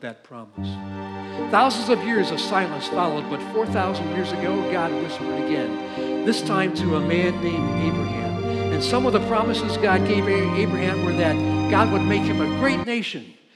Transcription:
0.56 1.36 G2 soft
0.56 6.54 G3 soft
0.56 3.64 D4 soft
0.56 6.54 G4 soft
0.56 3.64 A#4 soft
0.56 3.63 A5 soft
1.38 2.12 A#3 soft
1.38 2.12 D4 soft
1.38 2.13 A#4 soft
2.16 2.88 A#3 soft
2.16 2.88 D4 soft
2.16 2.88 A#4 soft
2.92 3.63 A#3 soft
2.92 3.63 D4 soft
2.92 3.64 A#4 soft
3.67 4.41 G2 soft
3.67 6.53 D#4 soft
3.67 6.53 C5 soft
3.67 6.54 G5 soft
4.42 5.15 C4 soft
4.42 5.15 D#4 soft
4.42 5.15 G4 soft
5.19 5.93 C4 soft
5.19 5.93 D#4 soft
5.19 5.93 G4 soft
5.97 6.74 C4 soft
5.97 6.74 D#4 soft
5.97 6.74 G4 soft
6.37 6.75 D#3 soft
6.37 6.80 D#4 soft
6.77 9.88 G1 soft
6.77 7.55 G2 soft
6.77 9.88 A#2 soft
6.77 8.37 F3 soft
6.77 12.85 G3 soft
6.77 7.53 A#3 soft
6.77 8.37 F4 medium
6.77 7.54 D5 soft
6.77 7.15 A#5 soft
7.19 8.37 D6 soft
7.57 9.88 A#2 soft
7.57 9.88 D4 soft
7.57 7.98 D4 soft
7.57 9.88 G4 soft
7.57 9.92 F5 soft
7.99 8.38 A3 soft
8.37 9.15 G3 soft
8.37 8.76 A#3 soft
8.37 9.17 G4 soft
8.37 9.14 D6 soft
8.76 9.14 C4 soft
9.15 9.53 A#3 soft
9.15 9.91 D4 soft
9.15 9.57 A#4 medium
9.15 9.93 A#5 soft
9.54 9.92 A3 soft
9.54 9.95 A4 medium
9.91 12.85 G1 soft
9.91 10.67 G2 soft
9.91 10.31 G3 soft
9.91 12.85 C4 soft
9.91 10.69 D#4 soft
9.91 10.32 G4 medium
9.91 10.67 D#5 soft
9.91 10.69 C6 soft
10.31 10.70 F3 soft
10.31 10.71 F4 soft
10.69 12.64 D#3 soft
10.69 12.85 C4 soft
10.69 11.47 C4 soft
10.69 12.64 D#4 medium
10.69 12.85 D#4 soft
10.69 12.85 G4 soft
10.69 11.08 D#5 soft
10.69 11.47 D#6 soft
11.08 11.47 F5 soft
11.46 12.24 C4 soft
11.46 12.24 G5 soft
11.46 12.26 D#6 soft
12.24 12.85 D#4 soft
12.24 12.85 D#5 soft
12.24 12.64 C6 soft
12.64 12.85 F3 soft
12.64 12.85 F4 medium
12.64 12.85 G5 soft

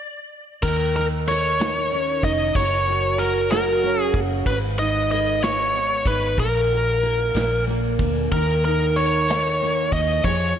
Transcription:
0.63 2.20 D#2 medium
0.63 2.56 D#3 medium
0.63 0.93 A#4 medium
0.63 1.27 A#4 soft
0.63 kick loud
0.63 crash loud
0.95 1.59 D#4 medium
0.95 1.05 A#4 medium
0.95 ride soft
1.27 2.54 A#4 medium
1.27 2.24 C#5 medium
1.27 ride medium
1.59 2.21 D#4 medium
1.59 snare loud
1.59 ride medium
1.92 2.62 C#4 medium
1.92 ride soft
2.22 2.53 F1 medium
2.22 2.61 D#4 medium
2.22 2.56 D#5 loud
2.22 kick loud
2.22 ride medium
2.55 4.10 F#1 loud
2.55 4.46 F#3 medium
2.55 3.18 A#4 medium
2.55 3.21 C#5 loud
2.55 kick loud
2.55 ride medium
2.87 3.50 F#4 medium
2.87 ride soft
3.19 3.50 A#4 medium
3.19 4.46 A#4 medium
3.19 ride medium
3.50 4.13 F#4 medium
3.50 4.01 A#4 medium
3.50 snare loud
3.50 ride medium
3.83 4.53 C#4 medium
3.83 ride soft
4.01 4.19 G#4 medium
4.14 4.44 F#1 loud
4.14 4.53 F#4 medium
4.14 kick loud
4.14 ride medium
4.46 6.02 G#1 medium
4.46 6.38 G#2 medium
4.46 4.56 B4 medium
4.46 5.10 B4 medium
4.46 kick loud
4.46 ride medium
4.78 5.41 D#4 medium
4.78 5.08 D#5 medium
4.78 ride soft
5.10 6.39 B4 medium
5.10 5.43 D#5 medium
5.10 ride medium
5.41 6.05 D#4 medium
5.41 6.09 C#5 medium
5.41 snare loud
5.41 ride medium
5.74 6.44 B3 medium
5.74 ride soft
6.06 6.36 G#1 medium
6.06 6.45 D#4 medium
6.06 6.36 B4 medium
6.06 kick loud
6.06 ride medium
6.38 7.31 A#1 medium
6.38 7.33 A#2 medium
6.38 7.03 A#4 medium
6.38 7.64 A#4 medium
6.38 kick loud
6.38 ride medium
6.70 7.42 F#4 medium
6.70 ride soft
7.03 8.33 A#4 medium
7.03 ride medium
7.34 7.95 A#1 medium
7.34 8.38 A#2 medium
7.34 snare loud
7.34 ride medium
7.67 8.38 A#3 medium
7.67 ride soft
7.99 8.30 D2 medium
7.99 8.38 D4 medium
7.99 kick loud
7.99 ride medium
8.32 9.88 D#2 loud
8.32 10.24 D#3 medium
8.32 8.62 A#4 medium
8.32 8.95 A#4 medium
8.32 kick loud
8.32 ride medium
8.64 9.28 D#4 medium
8.64 8.98 A#4 medium
8.64 ride soft
8.96 10.24 A#4 medium
8.96 9.93 C#5 medium
8.96 ride medium
9.28 9.92 D#4 medium
9.28 snare loud
9.28 ride medium
9.61 10.31 A#3 medium
9.61 ride soft
9.92 10.22 D#2 medium
9.92 10.31 D#4 medium
9.92 10.24 D#5 loud
9.92 kick loud
9.92 ride medium
10.24 10.59 F2 loud
10.24 10.59 F3 medium
10.24 10.59 G#4 medium
10.24 10.59 C#5 loud
10.24 kick loud
10.24 ride medium
10.56 10.59 F4 medium
10.56 ride soft

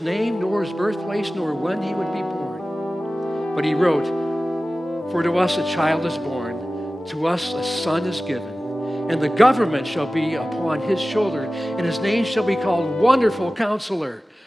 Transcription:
0.05 1.38 E3 medium
0.05 1.32 E3 medium
0.05 1.33 G3 medium
0.05 0.51 A4 loud
0.49 0.92 B4 medium
0.92 1.37 G4 loud
1.35 2.58 D#3 medium
1.35 2.59 F#3 medium
1.35 2.58 B3 medium
1.35 1.58 D#4 medium
1.57 1.78 F#4 medium
1.76 2.21 E4 medium
2.20 2.59 F#4 medium
2.59 5.04 E3 medium
2.59 3.03 G3 medium
2.59 4.98 B3 medium
2.59 4.64 G4 loud
3.01 3.44 A3 medium
3.43 3.85 B3 medium
3.83 5.03 E4 medium
4.63 4.84 A4 medium
4.83 5.03 C5 medium
5.01 6.22 G2 medium
5.01 6.24 B3 medium
5.01 7.13 D4 medium
5.01 5.41 B4 loud
5.40 5.81 D5 medium
5.80 6.18 B4 medium
6.19 7.12 F#2 medium
6.19 7.14 D4 medium
6.19 6.62 F#4 medium
6.61 6.99 G4 medium
6.98 7.36 A4 medium
7.37 8.63 G2 medium
7.37 7.79 B3 medium
7.37 8.57 D4 medium
7.37 8.29 B4 loud
7.78 8.19 E4 medium
8.18 9.89 D4 medium
8.58 9.90 B2 medium
8.58 9.87 D4 medium
8.58 9.44 G4 medium
9.48 10.72 E4 loud
9.89 12.31 A2 medium
9.89 12.36 C4 medium
9.89 10.29 C4 medium
10.29 10.70 B3 medium
10.69 11.12 C4 medium
10.69 11.11 C5 medium
11.11 12.34 A3 medium
11.11 11.55 D5 medium
11.53 12.36 C5 medium
12.34 13.57 G2 medium
12.34 12.75 B3 medium
12.34 13.55 E4 medium
12.34 13.57 B4 loud
12.74 13.17 D4 medium
13.16 13.54 C4 medium

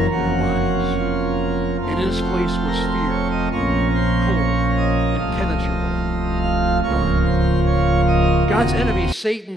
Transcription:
0.11 1.77 F1 medium
0.11 1.77 F2 medium
0.11 1.77 F3 soft
0.11 1.77 A#3 soft
0.11 1.77 C#4 soft
0.11 0.94 F#4 medium
0.96 1.99 F4 medium
1.81 3.48 F1 soft
1.81 3.48 F2 soft
1.81 3.48 F3 soft
1.81 3.48 A3 soft
1.81 3.48 C4 soft
2.03 2.21 A4 medium
2.24 2.42 F#4 medium
2.45 2.63 A4 medium
2.67 2.85 A#4 medium
2.89 3.07 C5 medium
3.10 3.28 C#5 medium
3.31 3.49 D#5 medium
3.52 5.15 A#1 medium
3.52 5.15 A#2 medium
3.52 5.15 F3 soft
3.52 5.15 A#3 soft
3.52 5.15 C#4 soft
3.52 3.88 C#5 medium
3.95 4.30 C5 loud
4.36 4.71 C#5 medium
4.77 6.39 D#5 medium
5.18 6.80 C1 medium
5.18 6.80 C2 soft
5.18 6.80 F3 soft
5.18 6.80 A3 soft
5.18 6.80 F4 soft
6.43 6.78 F5 medium
6.83 8.44 C#1 medium
6.83 8.44 C#2 medium
6.83 8.44 F3 soft
6.83 8.44 A#3 soft
6.83 8.44 F4 soft
6.83 7.19 C#5 loud
7.25 7.60 C5 medium
7.66 8.01 C#5 medium
8.08 9.12 D#5 loud
8.48 9.12 D#1 medium
8.48 9.12 D#2 medium
8.48 9.12 A#3 soft
8.48 9.12 C4 soft
8.48 9.12 F#4 soft

